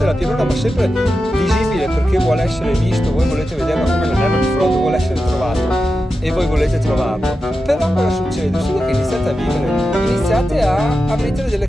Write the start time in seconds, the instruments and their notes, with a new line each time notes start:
Already playing: upright bass G2, tenor saxophone D4
0.09 baritone saxophone C3, tenor saxophone C4
0.20 baritone saxophone B2, upright bass D3, tenor saxophone B3, brush sweep, kick, snare
0.38 hollow-body jazz guitar D3 C4 F#4 B4
0.49 upright bass B2, kick, snare, hi-hat pedal
0.57 upright bass A2
0.66 upright bass F#2, snare
0.77 upright bass G2, hollow-body jazz guitar G3 B3 F#4 A4, brush sweep, kick, snare
0.94 baritone saxophone B3, tenor saxophone B4
1.04 upright bass F#2, baritone saxophone A3, tenor saxophone A4, kick, snare, hi-hat pedal
1.21 muted upright bass stroke, snare
1.31 upright bass E2, baritone saxophone G3, tenor saxophone G4, brush sweep, kick, snare
1.48 baritone saxophone A3, tenor saxophone A4, kick, crash
1.59 upright bass D2, hi-hat pedal
1.74 baritone saxophone F#3, tenor saxophone F#4, muted upright bass stroke
1.79 snare
1.86 upright bass C2, baritone saxophone E3, tenor saxophone E4, kick
1.90 brush sweep, snare
2.02 baritone saxophone G3, tenor saxophone G4
2.14 baritone saxophone F#3, tenor saxophone F#4
2.18 upright bass A#1, kick, snare, hi-hat pedal
2.36 snare
2.42 upright bass G1, baritone saxophone E3, tenor saxophone E4, kick
2.46 brush sweep, snare
2.63 hollow-body jazz guitar A#3 E4 A4
2.74 upright bass A1, kick, snare, hi-hat pedal
2.91 hollow-body jazz guitar F3 B3 E4 A4, snare
3.02 upright bass F1, brush sweep, kick, snare
3.18 baritone saxophone C3, tenor saxophone C4, kick, crash
3.29 upright bass G1, hi-hat pedal
3.46 muted upright bass stroke, snare
3.57 upright bass C2, baritone saxophone E3, tenor saxophone E4, brush sweep, kick, snare
3.74 hollow-body jazz guitar F3 B3 E4 A4
3.86 upright bass E2, baritone saxophone F3, tenor saxophone F4, kick, snare, hi-hat pedal
4.03 snare
4.12 upright bass A2, baritone saxophone G3, brush sweep, kick, snare
4.16 tenor saxophone G4
4.32 hollow-body jazz guitar G3 C4 D4
4.42 upright bass G2, kick, snare, hi-hat pedal
4.59 hollow-body jazz guitar D3 C4 F#4 B4, baritone saxophone F#3, tenor saxophone F#4, snare
4.70 upright bass D2, brush sweep, kick, snare
4.87 muted upright bass stroke
4.97 upright bass E2, snare, hi-hat pedal
5.01 tenor saxophone C3
5.15 tenor saxophone B2, snare
5.26 upright bass G2, brush sweep, kick, snare, crash
5.43 tenor saxophone D3
5.54 upright bass C2, tenor saxophone E3, hollow-body jazz guitar G3 B3 F#4 A4, kick, snare, hi-hat pedal
5.70 tenor saxophone F#3, snare
5.82 upright bass D2, brush sweep, kick, snare
5.92 upright bass B1
6.00 upright bass G1
6.10 upright bass G1, kick, snare, hi-hat pedal
6.27 tenor saxophone E3, snare
6.38 upright bass F#1, tenor saxophone D3, brush sweep, kick, snare
6.56 tenor saxophone C3, kick, crash
6.67 upright bass A1, hi-hat pedal
6.84 tenor saxophone B2, hollow-body jazz guitar G3 A3 D#4, snare
6.95 upright bass B1, brush sweep, kick, snare
7.23 upright bass D#2, tenor saxophone D3, kick, snare, hi-hat pedal
7.41 tenor saxophone B2, snare
7.51 upright bass E2, tenor saxophone C3, brush sweep, kick, snare
7.69 tenor saxophone D3
7.78 upright bass F#2, tenor saxophone E3, kick, snare, hi-hat pedal
7.95 tenor saxophone F#3, snare
8.08 upright bass G2, brush sweep, kick, snare
8.24 hollow-body jazz guitar E3 B3 D4 G4
8.36 upright bass F#2, kick, snare, hi-hat pedal
8.53 tenor saxophone E3, snare
8.62 upright bass F2, tenor saxophone D3, brush sweep, kick, snare
8.80 tenor saxophone C3
8.92 upright bass G#2, kick, snare, hi-hat pedal
9.01 upright bass F2
9.08 upright bass D2, tenor saxophone B2, snare, ride
9.20 upright bass G2, brush sweep
9.37 hollow-body jazz guitar G3 B3 F4 G#4
9.46 upright bass D2, baritone saxophone D3, tenor saxophone D3, kick, snare, hi-hat pedal
9.64 baritone saxophone F3, hollow-body jazz guitar F3 A#3, tenor saxophone F3
9.68 hollow-body jazz guitar D#4
9.77 upright bass C2, brush sweep, kick, snare
9.93 baritone saxophone G3, tenor saxophone G3
10.05 upright bass A#1, hollow-body jazz guitar F3 A#3 D#4, kick, snare, hi-hat pedal
10.20 baritone saxophone F3, tenor saxophone F3, kick, snare
10.33 upright bass G1, brush sweep, snare
10.49 tenor saxophone D#3, baritone saxophone D#3
10.59 upright bass A#1, baritone saxophone D#3, tenor saxophone D#3, kick, snare, hi-hat pedal
10.77 baritone saxophone D3, tenor saxophone D3, muted upright bass stroke, snare
10.89 upright bass A1, brush sweep, kick, snare
11.07 muted upright bass stroke, snare
11.18 upright bass B1, hollow-body jazz guitar D3 A3 C4 F#4, kick, snare, hi-hat pedal
11.36 snare
11.47 upright bass C2, brush sweep, kick, snare
11.56 upright bass A1